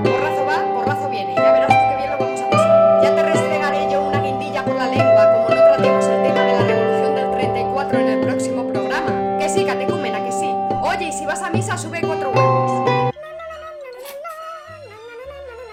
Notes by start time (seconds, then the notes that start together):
0.05 A2 G4 C5
0.87 A2
1.37 C4 E5
1.69 A2 G5
2.20 G4
2.52 A2 G3 E5
3.03 G4
3.34 A2 G4 C5
4.13 A2
4.18 B4
4.67 C4
4.96 A2 E5
5.49 G4 E5
5.78 A2 G3
5.84 C5
6.29 G4
6.36 B4
6.59 A2 G4
6.68 A4
7.42 A2
7.93 C4
8.22 A2
8.75 G4
9.08 A2 G3
9.57 G4
9.88 A2 G4
10.70 A2
11.54 A2
12.03 G4
12.33 B2 C5
12.86 C3 B4